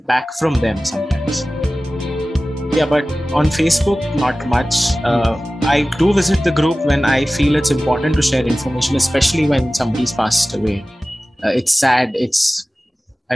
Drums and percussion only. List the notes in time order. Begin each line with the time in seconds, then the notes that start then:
0.55 kick, closed hi-hat
0.75 snare
0.91 closed hi-hat
1.11 kick, closed hi-hat
1.27 snare, closed hi-hat
1.64 kick, closed hi-hat
1.84 closed hi-hat
2.00 closed hi-hat
2.19 closed hi-hat
2.35 kick, closed hi-hat
2.57 closed hi-hat
2.72 snare, closed hi-hat
2.92 closed hi-hat
3.09 closed hi-hat
3.28 closed hi-hat
3.45 kick, closed hi-hat
3.81 kick, closed hi-hat
4.01 closed hi-hat
4.18 snare, closed hi-hat
4.53 kick, closed hi-hat
4.74 closed hi-hat
4.89 kick, closed hi-hat
5.24 kick, closed hi-hat
5.45 closed hi-hat
5.62 snare, closed hi-hat
5.99 closed hi-hat
6.18 closed hi-hat
6.34 kick, closed hi-hat
6.71 closed hi-hat
6.90 kick, closed hi-hat
7.07 snare, closed hi-hat
7.42 kick, closed hi-hat
7.63 closed hi-hat
7.78 closed hi-hat
8.14 kick, closed hi-hat
8.34 closed hi-hat
8.50 snare, closed hi-hat
8.87 closed hi-hat
9.06 closed hi-hat
9.21 kick, closed hi-hat
9.42 snare, closed hi-hat
9.58 kick, closed hi-hat
9.79 closed hi-hat
9.94 snare, closed hi-hat
10.14 closed hi-hat
10.30 closed hi-hat
10.51 closed hi-hat
10.67 kick, closed hi-hat
10.87 closed hi-hat
11.02 kick, closed hi-hat
11.23 closed hi-hat
11.39 snare, closed hi-hat
11.75 closed hi-hat
11.95 closed hi-hat